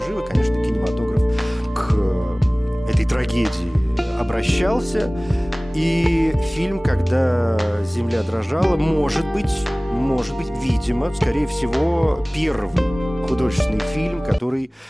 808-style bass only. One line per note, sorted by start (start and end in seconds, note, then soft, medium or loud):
0.00 0.31 F1 loud
0.35 1.13 A#1 loud
1.17 1.87 A#1 loud
1.90 2.40 A#1 loud
2.42 2.92 A#1 loud
2.94 3.72 A#1 loud
3.75 4.46 A#1 loud
4.49 5.02 F1 loud
5.01 5.29 A1 loud
5.31 6.01 F1 loud
6.04 6.83 F1 loud
6.85 8.58 F2 loud
8.63 9.41 G1 loud
9.45 10.66 G1 loud
10.70 11.19 G1 loud
11.22 11.75 G1 loud
11.74 12.02 D2 loud
12.03 12.74 G1 loud
12.77 13.30 F1 loud
13.28 13.57 C2 loud
13.58 14.29 F1 loud
14.32 14.39 F1 loud